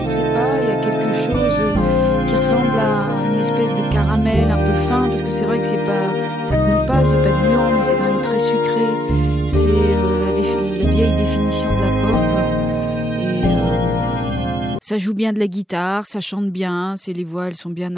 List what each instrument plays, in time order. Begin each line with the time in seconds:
Already playing: fingered electric bass C2, tine electric piano C3 A3 D#4 F4 C5, tonewheel organ D#3 A3 C4 F4
0.04 horn section A3 D#4 F4 A4
1.32 fingered electric bass A1, horn section D4 D5
1.72 fingered electric bass A#1, tine electric piano A#2 G#3 D4 G5, tonewheel organ D3 G#3 C4 F4
1.77 horn section C4 F4 G#4 C5, tine electric piano C5
1.83 tonewheel organ G5
3.06 horn section A#3 D4 F4 A#4
3.91 fingered electric bass D2
4.31 fingered electric bass D#2, tine electric piano D#3 G3 F4 G4, tonewheel organ D#3 G3 A#3
4.36 horn section G3 A#3 D4 G4, tonewheel organ F4, tine electric piano F5
5.22 horn section A#3 D4 G4 A#4
6.50 fingered electric bass C2, horn section D#4 D#5
6.90 fingered electric bass D2, tine electric piano D3 A#3 F4 G#4, tonewheel organ F3 A#3 C#4 G#4
6.95 horn section C4 F4 G#4 C5, tine electric piano D5
7.00 tonewheel organ D4
8.25 horn section A#3 F4 A#4
9.10 fingered electric bass D2
9.52 fingered electric bass D#2, tine electric piano D#3 A#3 D4 G4 D5, tonewheel organ D#3 A#3 D4 G4, horn section A#3 D4 G4 A#4
10.42 horn section A#3 A#4
10.82 fingered electric bass D#2, tonewheel organ D#3 G#3 C4 G#4, tine electric piano D#3 C4 D#4 G#4 D#5, horn section C4 D#4 G#4 C5
11.70 fingered electric bass G#1
12.12 fingered electric bass A#1, tine electric piano A#2 A#3 D#4 D#5 G5, tonewheel organ D#3 A#3 G5
13.42 fingered electric bass A#1, tine electric piano A#2 C4 G#4 D5 G5, tonewheel organ C3 G#3 C4 G5
13.46 horn section A#3 D4 F4 A#4
14.31 fingered electric bass D2, horn section F3 F4
14.72 tine electric piano D#3 A#3 G4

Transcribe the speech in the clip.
je sais pas, il y a quelque chose euh, qui ressemble à une espèce de caramel un peu fin, parce que c'est vrai que c'est pas, ça coule pas, c'est pas gluant, mais c'est quand même très sucré. C'est euh, la vieille définition de la pop. Et euh, ça joue bien de la guitare, ça chante bien, c'est les voix, elles sont bien